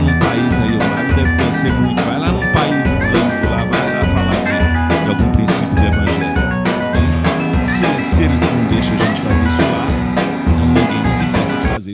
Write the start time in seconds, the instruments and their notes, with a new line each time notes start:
Already playing: clean electric guitar E2 B2, upright bass E2, steel-string acoustic guitar E2
0.06 clean electric guitar D5, closed hi-hat
0.21 clean electric guitar E2 C#3 B4, steel-string acoustic guitar E3 G#3 B3 E4, snare, closed hi-hat
0.36 clean electric guitar G4, muted upright bass stroke, closed hi-hat
0.50 upright bass B1, clean electric guitar E2 B2 B4, steel-string acoustic guitar B2, kick, closed hi-hat
0.65 clean electric guitar D5, closed hi-hat
0.80 clean electric guitar E2 C#3 B4, steel-string acoustic guitar E3 G#3 B3 E4, snare, closed hi-hat
0.94 steel-string acoustic guitar B3 E4, clean electric guitar G4, muted upright bass stroke, snare, closed hi-hat
1.09 upright bass E2, clean electric guitar E2 B2 B4, steel-string acoustic guitar E2, kick, closed hi-hat
1.24 clean electric guitar D5, kick, closed hi-hat
1.38 clean electric guitar E2 C#3 B4, steel-string acoustic guitar E3 G#3 B3 E4, snare, closed hi-hat
1.53 clean electric guitar G4, muted upright bass stroke, closed hi-hat
1.67 upright bass B1, clean electric guitar E2 B2 B4, steel-string acoustic guitar G#2, kick, closed hi-hat
1.83 clean electric guitar G#4, closed hi-hat
1.97 clean electric guitar E2 C#3, steel-string acoustic guitar A2, snare, closed hi-hat
2.12 muted upright bass stroke, closed hi-hat
2.26 upright bass B1, clean electric guitar B2 F#3, steel-string acoustic guitar B2, kick, closed hi-hat
2.42 clean electric guitar D5, closed hi-hat
2.56 clean electric guitar B2 G#3 B4, steel-string acoustic guitar F#3 B3 D#4 F#4, snare, closed hi-hat
2.70 steel-string acoustic guitar D#4 F#4, clean electric guitar G4, muted upright bass stroke, closed hi-hat
2.85 upright bass F#1, steel-string acoustic guitar F#2, clean electric guitar B2 F#3 B4, kick, closed hi-hat
3.00 clean electric guitar D5, closed hi-hat
3.14 clean electric guitar B2 G#3 B4, steel-string acoustic guitar F#3 B3 D#4 F#4, snare, closed hi-hat
3.29 steel-string acoustic guitar D#4 F#4, clean electric guitar G4, muted upright bass stroke, snare, closed hi-hat
3.43 upright bass B1, clean electric guitar B2 F#3 B4, steel-string acoustic guitar B2, kick, closed hi-hat
3.58 clean electric guitar D5, closed hi-hat
3.72 clean electric guitar B2 G#3 B4, steel-string acoustic guitar F#3 B3 D#4 F#4, snare, closed hi-hat
3.87 steel-string acoustic guitar D#4 F#4, clean electric guitar G4, muted upright bass stroke, closed hi-hat
4.02 upright bass F#1, steel-string acoustic guitar F#2, clean electric guitar B2 F#3 B4, kick, closed hi-hat
4.17 clean electric guitar F#4, closed hi-hat
4.31 clean electric guitar B2 G#3, steel-string acoustic guitar F#3 B3 D#4 F#4, snare, closed hi-hat
4.45 steel-string acoustic guitar D#4 F#4, clean electric guitar B4 D5, muted upright bass stroke, closed hi-hat
4.59 clean electric guitar E2 B2 B4 D5, upright bass E2, steel-string acoustic guitar E2, kick, closed hi-hat
4.74 clean electric guitar G#4 B4, closed hi-hat
4.89 clean electric guitar E2 C#3 G#4 B4, steel-string acoustic guitar E3 G#3 B3 E4, snare, closed hi-hat
5.04 steel-string acoustic guitar B3 E4, clean electric guitar B4, muted upright bass stroke, closed hi-hat
5.19 upright bass B1, clean electric guitar E2 B2, steel-string acoustic guitar B2, kick, closed hi-hat
5.34 closed hi-hat
5.47 clean electric guitar E2 C#3, steel-string acoustic guitar E3 G#3 B3 E4, snare, closed hi-hat
5.62 steel-string acoustic guitar B3 E4, muted upright bass stroke, closed hi-hat
5.77 upright bass E2, steel-string acoustic guitar E2, clean electric guitar E2 B2 G#5, kick, closed hi-hat
5.92 clean electric guitar F#5, kick, closed hi-hat
6.07 clean electric guitar E2 C#3 E5, steel-string acoustic guitar E3 G#3 B3 E4, snare, closed hi-hat
6.21 steel-string acoustic guitar B3 E4, clean electric guitar G#5, muted upright bass stroke, closed hi-hat
6.36 upright bass B1, steel-string acoustic guitar B2, clean electric guitar B2 F#3 F#5, kick, closed hi-hat
6.51 clean electric guitar C#5, closed hi-hat
6.64 clean electric guitar B2 G#3 B4, steel-string acoustic guitar F#3 B3 D#4 F#4, snare, closed hi-hat
6.80 steel-string acoustic guitar D#4 F#4, clean electric guitar B4, muted upright bass stroke, closed hi-hat
6.94 upright bass E2, steel-string acoustic guitar E2, clean electric guitar E2 B2 C#5, kick, snare, crash
7.10 snare, ride
7.24 clean electric guitar E2 C#3 C#5, steel-string acoustic guitar E3 G#3 B3 E4, snare, ride
7.39 clean electric guitar E5, muted upright bass stroke, snare, ride
7.53 upright bass B1, clean electric guitar E2 B2, steel-string acoustic guitar B2, kick, ride
7.68 clean electric guitar E5, ride
7.82 clean electric guitar E2 C#3 G#5, steel-string acoustic guitar E3 G#3 B3 E4, snare, ride
7.97 steel-string acoustic guitar B3 E4, clean electric guitar E5, muted upright bass stroke, ride
8.11 steel-string acoustic guitar E2, upright bass E2, clean electric guitar E2 B2, kick, ride
8.28 snare, ride
8.41 clean electric guitar E2 C#3, steel-string acoustic guitar E3 G#3 B3 E4, snare, ride
8.56 steel-string acoustic guitar B3 E4, muted upright bass stroke, ride
8.70 upright bass B1, clean electric guitar E2 B2, steel-string acoustic guitar B2, kick, ride
8.86 snare, ride
9.00 clean electric guitar E2 C#3 E5, steel-string acoustic guitar E3 G#3 B3 E4, snare, ride
9.15 steel-string acoustic guitar B3 E4, muted upright bass stroke, ride
9.29 upright bass E2, clean electric guitar E2 B2 C#5, steel-string acoustic guitar E2, kick, ride
9.44 clean electric guitar B4, ride
9.59 clean electric guitar E2 C#3 B4, steel-string acoustic guitar E3 G#3 B3 E4, snare, ride
9.73 steel-string acoustic guitar B3 E4, muted upright bass stroke, snare, ride
9.88 upright bass B1, clean electric guitar E2 B2, steel-string acoustic guitar B2, kick, ride
10.03 ride
10.16 clean electric guitar E2 C#3, steel-string acoustic guitar E3 G#3 B3 E4, snare, ride
10.32 steel-string acoustic guitar B3 E4, muted upright bass stroke, ride
10.46 upright bass E2, clean electric guitar E2 B2, steel-string acoustic guitar E2, kick, snare, ride
10.62 snare, ride
10.76 clean electric guitar E2 C#3 G#4, steel-string acoustic guitar E3 G#3 B3 E4, snare, ride
10.90 steel-string acoustic guitar B3 E4, clean electric guitar B4, muted upright bass stroke, ride
11.04 upright bass B1, clean electric guitar E2 B2 G#4, steel-string acoustic guitar B2, kick, ride
11.19 clean electric guitar B4, ride
11.34 clean electric guitar E2 C#3 C#5, steel-string acoustic guitar E3 G#3 B3 E4, snare, ride
11.49 clean electric guitar B4, muted upright bass stroke, ride
11.63 upright bass A1, clean electric guitar A2 E3 C#5, steel-string acoustic guitar A2, kick, ride